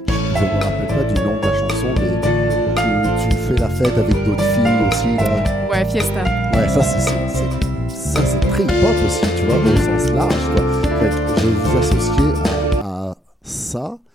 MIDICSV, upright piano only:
0, 0, Header, 1, 2, 480
1, 0, Start_track
1, 0, Key_signature, -1, "minor"
1, 0, Tempo, 537634
1, 74, Time_signature, 4, 2, 24, 8
1, 11440, End_track
2, 0, Start_track
2, 0, Title_t, "Upright piano"
2, 0, Program_c, 0, 0
2, 85, Note_on_c, 0, 73, 71
2, 138, Note_off_c, 0, 73, 0
2, 316, Note_on_c, 0, 76, 74
2, 797, Note_on_c, 0, 74, 62
2, 811, Note_off_c, 0, 76, 0
2, 1037, Note_on_c, 0, 73, 75
2, 1044, Note_off_c, 0, 74, 0
2, 1259, Note_off_c, 0, 73, 0
2, 1273, Note_on_c, 0, 73, 98
2, 1721, Note_off_c, 0, 73, 0
2, 1754, Note_on_c, 0, 74, 73
2, 1978, Note_off_c, 0, 74, 0
2, 1992, Note_on_c, 0, 74, 91
2, 2472, Note_on_c, 0, 77, 98
2, 2489, Note_off_c, 0, 74, 0
2, 3399, Note_off_c, 0, 77, 0
2, 3918, Note_on_c, 0, 74, 86
2, 4152, Note_on_c, 0, 77, 88
2, 4165, Note_off_c, 0, 74, 0
2, 4601, Note_off_c, 0, 77, 0
2, 4627, Note_on_c, 0, 76, 67
2, 4864, Note_on_c, 0, 74, 75
2, 4880, Note_off_c, 0, 76, 0
2, 5317, Note_off_c, 0, 74, 0
2, 5581, Note_on_c, 0, 77, 95
2, 5832, Note_on_c, 0, 76, 100
2, 5837, Note_off_c, 0, 77, 0
2, 6057, Note_off_c, 0, 76, 0
2, 6071, Note_on_c, 0, 76, 82
2, 7479, Note_off_c, 0, 76, 0
2, 7754, Note_on_c, 0, 65, 107
2, 8710, Note_on_c, 0, 62, 90
2, 8745, Note_off_c, 0, 65, 0
2, 9195, Note_on_c, 0, 60, 76
2, 9209, Note_off_c, 0, 62, 0
2, 9669, Note_on_c, 0, 62, 88
2, 9691, Note_off_c, 0, 60, 0
2, 9741, Note_on_c, 0, 64, 72
2, 9743, Note_off_c, 0, 62, 0
2, 9819, Note_on_c, 0, 62, 93
2, 9820, Note_off_c, 0, 64, 0
2, 10359, Note_off_c, 0, 62, 0
2, 11440, End_track
0, 0, End_of_file